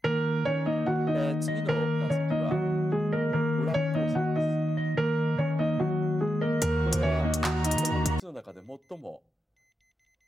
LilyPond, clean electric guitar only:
\new Staff \with { instrumentName = "Clean electric guitar" } { \clef bass \time 4/4 \key ees \minor \tempo 4 = 146 ees4 ees8 bes8 ees4. ees''8 | ees4 ees8 bes8 ees4. ees''8 | ees4 ees8 bes8 ees4. ees''8 | ees4 ees8 bes8 ees4. ees''8 |
ees4 ees8 bes8 ees4. ees''8 | }